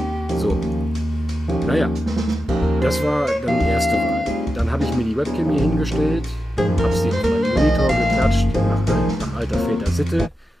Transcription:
Already playing: D#2 G4
0.29 F3 A#3 C#4 D#4 G4, hi-hat pedal, ride
0.49 D2, ride
0.62 D#2, ride
0.95 hi-hat pedal, ride
1.29 hi-hat pedal, ride
1.48 F3 A#3 C#4 D#4 G4, ride
1.61 D#2, ride
1.95 hi-hat pedal
2.06 snare
2.16 snare
2.28 snare
2.48 F3 A#3 C#4 D#4 G4, muted upright bass stroke, kick, crash
2.61 D#2 A#4
2.82 C5
2.95 hi-hat pedal, ride
3.27 C#5, hi-hat pedal, ride
3.47 F3 A#3 C#4 D#4 G4 F5, ride
3.60 D#2, ride
3.93 D#3 G#3 C4 C#4 F4, ride
4.26 D2 G3 C4 D#4 F4 G#4, hi-hat pedal, ride
4.47 kick, ride
4.59 D#2, ride
4.80 G3 C4 D#4 F4 G#4, snare
4.92 hi-hat pedal, ride
5.25 F#3 B3 D4 E4 G#4, hi-hat pedal, ride
5.46 F3 A#3 C#4 D#4 G4
5.58 A#1 F3 A#3 C#4 D#4 G4, ride
5.91 F3 A#3 C#4 D#4 G4, hi-hat pedal, ride
6.24 ride
6.57 G#2 F3 A#3 D#4 G#4 C5, ride
6.68 F#2
6.78 D#2 A#4, kick, ride
6.90 F#2, hi-hat pedal
7.11 C5, snare, ride
7.23 D#2 A#4, hi-hat pedal, ride
7.43 C5, ride
7.55 C2 F3 A#3 D#4 G#4 C5 D#5, snare, ride
7.76 D#5, kick
7.89 A#1 F5, hi-hat pedal, ride
8.00 snare
8.10 snare, ride
8.22 F#1, ride
8.54 G#1 F3 A#3 D#4 G#4 C5, ride
8.87 C2 F3 A#3 D#4 G#4 C5, hi-hat pedal, ride
9.07 muted upright bass stroke, snare
9.20 C#2, hi-hat pedal, ride
9.41 ride
9.53 D#2 F#3 C4 F4 A#4 C#5, ride
9.86 F2, hi-hat pedal, ride
10.06 ride
10.19 A#2 F3 A#3 D#4 G#4 D#5, ride

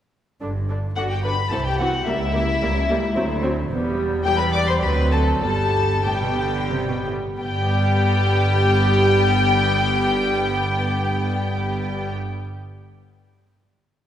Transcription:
0.41 G1 G2 D3 D4
0.70 D3 D4
0.96 G1 G2 D3 D4 F#4 F#5
1.10 G4 G5
1.24 D3 D4 B4 B5
1.51 C2 E3 C4 A4 A5
1.66 G4 G5
1.79 E3 C4 F#4 F#5
2.05 C#2 G3 A#3 E4 E5
2.34 G3 A#3
2.61 C#2 G3 A#3
2.90 G3 A#3
3.16 D2 F#3 C4
3.43 F#3 C4
3.69 E1 E2 G3 B3
4.24 G3 B3 G4 G5
4.38 B4 B5
4.53 D5 D6
4.67 C5 C6
4.81 D2 F#3 C4 B4 B5
5.12 A4 A5
5.41 G1 G2 G3 B3 A4 A5
6.05 A2 G3 B3 G4 G5
6.21 B2
6.37 D3
6.71 C3
6.88 B2
7.05 A2
7.39 G1 G2 G3 B3 G4 G5

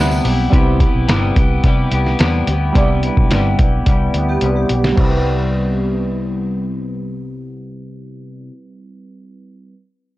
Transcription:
Already playing: D2 C3 G3 B3 C4 E4
0.00 E4 G4 B4
0.11 tambourine
0.24 B1 B3 E4 G4, open hi-hat
0.50 C2 C3 G3 B3 C4 E4 G4, kick, closed hi-hat
0.55 B4
0.80 B3 E4 G4, kick, closed hi-hat
0.95 B1
1.08 G1 C3 G3 B3 E4 G4, snare, closed hi-hat
1.36 C2 B3 E4 G4, kick, closed hi-hat
1.64 C3 G3 B3 E4 G4, kick, closed hi-hat
1.91 C2 B3 E4 G4, closed hi-hat
2.06 snare
2.19 E2 C3 G3 B3 E4 G4, snare, closed hi-hat
2.47 D2 B3 E4 G4, closed hi-hat
2.73 C2 C3 G3 B3 D4 E4, kick, closed hi-hat
2.77 G4 D5
2.83 E4
3.03 B3 E4 G4, closed hi-hat
3.17 B1, kick
3.31 G1 C3 G3 B3 E4 G4, snare, closed hi-hat
3.59 B1 B3 E4 G4, kick, closed hi-hat
3.86 C2 G3 B3 E4 G4, kick, closed hi-hat
4.14 D2 B3 E4 G4, closed hi-hat
4.29 B3 G4
4.41 C2 C3 G3 B3 E4 G4 B4, closed hi-hat
4.56 B3 G4
4.69 B1 B3 E4 G4, closed hi-hat
4.84 snare
4.93 C3 G3 C4
4.98 C2 G3 B3 E4, kick, crash
5.02 E4 G4 B4

